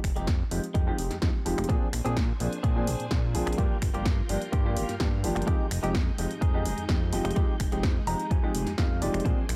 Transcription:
0.04 analog synth bass F1, finger snap, kick, open hi-hat
0.16 analog synth bass F1, grand piano F3 G#3 C4 D#4 G4, clean electric guitar G#3 D#4 G4, closed hi-hat
0.27 analog synth bass F2, kick, snare, closed hi-hat
0.39 muted clean electric guitar stroke
0.51 analog synth bass F1, grand piano F3 G#3 C4 D#4 G4, open hi-hat
0.64 closed hi-hat
0.74 analog synth bass F2, clean electric guitar G#3 D#4 G4, kick, closed hi-hat
0.87 grand piano F3 G#3 C4 D#4 G4
0.98 analog synth bass F1, open hi-hat
1.11 analog synth bass F2, snare, closed hi-hat
1.22 analog synth bass F2, grand piano F3 G#3 C4 D#4 G4, kick, snare, closed hi-hat
1.45 analog synth bass F1, grand piano F3 G#3 C4 D#4 G4, open hi-hat
1.58 analog synth bass F1, finger snap, muted clean electric guitar stroke, closed hi-hat
1.64 closed hi-hat
1.69 analog synth bass A#2, grand piano F3 A#3 C4 D4 G#4, clean electric guitar C4 D4 G#4, string machine D4 C5 G#5, kick, closed hi-hat
1.93 analog synth bass A#1, finger snap, open hi-hat
2.05 analog synth bass A#1, grand piano F3 A#3 C4 D4 G#4, clean electric guitar C4 D4 G#4, closed hi-hat
2.17 analog synth bass A#2, kick, snare, closed hi-hat
2.28 muted clean electric guitar stroke
2.40 analog synth bass A#1, grand piano F3 A#3 C4 D4 G#4, open hi-hat
2.53 closed hi-hat
2.63 analog synth bass A#2, clean electric guitar C4 D4 G#4, kick, closed hi-hat
2.76 grand piano F3 A#3 C4 D4 G#4
2.87 analog synth bass A#1, open hi-hat
3.00 analog synth bass A#2, closed hi-hat
3.11 analog synth bass A#2, grand piano F3 A#3 C4 D4 G#4, kick, snare, closed hi-hat
3.35 analog synth bass A#1, grand piano F3 A#3 C4 D4 G#4, open hi-hat
3.47 analog synth bass A#1, finger snap, muted clean electric guitar stroke, closed hi-hat
3.53 closed hi-hat
3.58 analog synth bass G2, grand piano F3 G3 A#3 D4 G4, clean electric guitar A#3 F4 G4, string machine F4 A#4 G6, kick, closed hi-hat
3.82 analog synth bass G1, finger snap, kick, open hi-hat
3.94 analog synth bass G1, grand piano F3 G3 A#3 D4 G4, clean electric guitar A#3 F4 G4, closed hi-hat
4.05 analog synth bass G2, kick, snare, closed hi-hat
4.18 muted clean electric guitar stroke
4.29 analog synth bass G1, grand piano F3 G3 A#3 D4 G4, open hi-hat
4.42 closed hi-hat
4.52 analog synth bass G2, clean electric guitar A#3 F4 G4, kick, closed hi-hat
4.65 grand piano F3 G3 A#3 D4 G4
4.77 analog synth bass G1, open hi-hat
4.89 analog synth bass G2, snare, closed hi-hat
5.00 analog synth bass G2, grand piano F3 G3 A#3 D4 G4, kick, snare, closed hi-hat
5.24 analog synth bass G1, grand piano F3 G3 A#3 D4 G4, open hi-hat
5.36 analog synth bass G1, finger snap, muted clean electric guitar stroke, closed hi-hat
5.42 closed hi-hat
5.47 analog synth bass F2, grand piano F3 G#3 C4 D#4 G4, clean electric guitar G#3 D#4 G4, string machine G#3 D#4, kick, closed hi-hat
5.71 analog synth bass F1, finger snap, open hi-hat
5.83 analog synth bass F1, grand piano F3 G#3 C4 D#4 G4, clean electric guitar G#3 D#4 G4, closed hi-hat
5.95 analog synth bass F2, kick, snare, closed hi-hat
6.06 muted clean electric guitar stroke
6.18 analog synth bass F1, grand piano F3 G#3 C4 D#4 G4, open hi-hat
6.31 closed hi-hat
6.41 analog synth bass F2, clean electric guitar G#3 D#4 G#4, kick, closed hi-hat
6.54 grand piano F3 G#3 C4 D#4 G4
6.65 analog synth bass F1, open hi-hat
6.78 analog synth bass F2, closed hi-hat
6.89 analog synth bass F2, grand piano F3 G#3 C4 D#4 G4, kick, snare, closed hi-hat
7.13 analog synth bass F1, grand piano F3 G#3 C4 D#4 G4, open hi-hat
7.25 analog synth bass F1, finger snap, muted clean electric guitar stroke, closed hi-hat
7.31 closed hi-hat
7.36 analog synth bass F2, grand piano F3 G#3 C4 D#4 G4, clean electric guitar G#3 D#4 G4, kick
7.60 analog synth bass F1, finger snap, kick, open hi-hat
7.72 analog synth bass F1, grand piano F3 G#3 C4 D#4 G4, clean electric guitar G#3 D#4 G4, closed hi-hat
7.83 analog synth bass F2, kick, snare, closed hi-hat
7.95 muted clean electric guitar stroke
8.07 analog synth bass F1, grand piano F3 G#3 C4 D#4 G4, clean electric guitar A#5, open hi-hat
8.20 closed hi-hat
8.30 analog synth bass F2, clean electric guitar G#3 D#4 G4 G#5, kick, closed hi-hat
8.43 grand piano F3 G#3 C4 D#4 G4
8.54 analog synth bass F1, open hi-hat
8.66 analog synth bass F2, snare, closed hi-hat
8.78 analog synth bass F2, grand piano F3 G#3 C4 D#4 G4, clean electric guitar F5, kick, snare, closed hi-hat
9.01 analog synth bass F1, grand piano F3 G#3 C4 D#4 G4, clean electric guitar D5, open hi-hat
9.14 analog synth bass F1, finger snap, muted clean electric guitar stroke, closed hi-hat
9.20 closed hi-hat
9.25 analog synth bass A#2, grand piano F3 A#3 C4 D4 G#4, clean electric guitar C4 D4 G#4, string machine D4 C5 G#5, kick, closed hi-hat
9.49 analog synth bass A#1, finger snap, open hi-hat

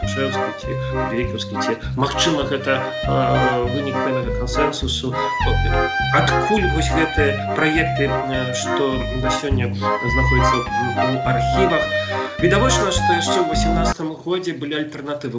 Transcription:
0.02 upright bass G2, violin D#5
0.32 accordion C4 D#4 G4, violin D5
0.63 upright bass C2, violin C5
0.93 accordion C4 D#4 G4
1.23 upright bass G2
1.54 accordion C4 D#4 G4
1.83 upright bass C2
2.13 accordion C4 D#4 G4, violin D#5
2.31 violin C5
2.41 upright bass G2
2.60 violin D5
2.67 violin D#5
2.72 accordion C4 D#4 G4, violin D5
2.90 violin D#5
3.03 upright bass C2, violin F5
3.34 accordion C4 D#4 G4, violin G5
3.51 violin F5
3.63 upright bass G2, violin D#5
3.79 violin D5
3.93 accordion C4 D#4 G4
4.10 violin C5
4.23 upright bass G#1, violin B4
4.53 accordion C4 D#4 G#4
4.81 upright bass D#2
5.11 accordion C4 D#4 G#4, violin B5
5.40 upright bass F1, violin G5
5.70 accordion C4 F4 G#4
6.00 upright bass C2
6.29 accordion C4 F4 G#4, violin G#5
6.57 upright bass C2
6.62 violin G5
6.78 violin F5
6.90 accordion C4 D#4 G4
6.98 violin G5
7.17 upright bass G2, violin D#5
7.38 violin F5
7.48 accordion C4 D#4 G4
7.58 violin G5
7.75 upright bass C2, violin F5
7.96 violin D#5
8.06 accordion C4 D#4 G4
8.14 violin F5
8.33 upright bass G2, violin D#5
8.53 violin D#5
8.60 violin F5
8.64 accordion C4 D#4 F4, violin D#5
8.92 upright bass G#1
9.23 accordion C4 D#4 G#4
9.51 upright bass G2
9.81 accordion C4 D#4 G#4, violin C6
9.95 violin B5
10.08 upright bass C2
10.37 accordion C4 D#4 G4, violin C6
10.53 violin D6
10.67 upright bass G2, violin G#5
10.79 violin G#5
10.84 violin G5
10.95 accordion C4 D#4 G4, violin F5
11.01 violin D#5
11.13 violin F5
11.25 upright bass C2
11.53 accordion C4 D#4 G4
11.70 violin D#5
11.81 upright bass G2
12.10 accordion C4 D#4 G4, violin D5
12.39 upright bass C2, violin D#5
12.68 accordion C4 D#4 F4, violin D5
12.84 violin C5
12.95 upright bass G2, violin G#5
13.12 violin G5
13.26 accordion C4 D#4 G4, violin F5
13.53 upright bass G#1
13.84 accordion C4 D#4 G#4

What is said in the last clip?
душеўскі ці бейкаўскі ці Мачыма гэта э, вынік пэўнага кансенсусу адкуль вось гэтыя праекты што да сёння знаходзяцца у архівах? то відавочна што яшчэ ў 18 годзе былі альтэрнатывы.